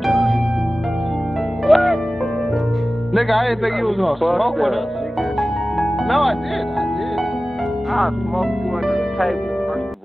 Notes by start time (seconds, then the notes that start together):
0.04 A#1 G5
0.32 F2
0.57 E3
0.84 A#3 F5
1.11 D4
1.36 A4 E5
1.63 E4 D5
1.92 A4
2.21 A#3 C5
2.49 A#1 F3 A#3 D4 A4 A#4
4.30 B4
4.52 C#5
4.74 D#5
4.95 E5
5.17 C#2 F#5
5.38 G#5
5.45 G#2
5.56 A#5
5.73 E3
5.78 G#5
5.99 B3 F#5
6.25 D#4
6.51 G#4 E5
6.77 E4 G#5
7.05 G#4
7.18 F#5
7.32 B3
7.59 C#2 F5
7.88 A#2
8.17 G3
8.42 C4 E5
8.71 F4
8.82 D5
8.97 A#4
9.23 G4
9.49 A#4
9.74 C4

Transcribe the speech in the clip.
done." What? Nigga, I didn't think you was gonna smoke with us. nigga. No, I did. I did. I'll smoke you under the table, first of